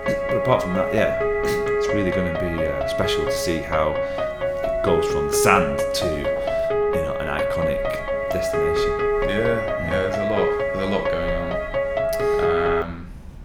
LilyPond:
<<
  \new Staff \with { instrumentName = "Felt piano" } { \time 4/4 \key cis \minor \tempo 4 = 131 cis''8 cis''8 dis''8 cis''8 e''8 gis'8 gis'8 gis'8 | cis''8 cis''8 dis''8 cis''8 e''8 gis'8 cis''4 | cis''8 cis''8 dis''8 cis''8 e''8 gis'8 gis'8 gis'8 | cis''8 cis''8 dis''8 cis''8 e''8 gis'8 cis''4 |
cis''8 cis''8 dis''8 cis''8 e''8 gis'8 gis'8 gis'8 | cis''8 cis''8 dis''8 cis''8 e''8 gis'8 cis''4 | cis''8 cis''8 dis''8 cis''8 e''8 gis'8 gis'8 gis'8 | }
  \new Staff \with { instrumentName = "Flute section" } { \time 4/4 \key cis \minor << { <cis' e''>1~ | <cis' e''>1~ | <cis' e''>1 | <cis' e''>1~ |
<cis' e''>1~ | <cis' e''>1~ | <cis' e''>1 | } \\ { gis'1~ | gis'1 | fis'1 | gis'1~ |
gis'1~ | gis'1~ | gis'1 | } >> }
>>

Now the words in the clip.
but apart from that, yeah, it's really going to be uh, special to see how it goes from the sand to you know an iconic destination. Yeah, Yeah. yeah. There's a lot. There's a lot going on. Um,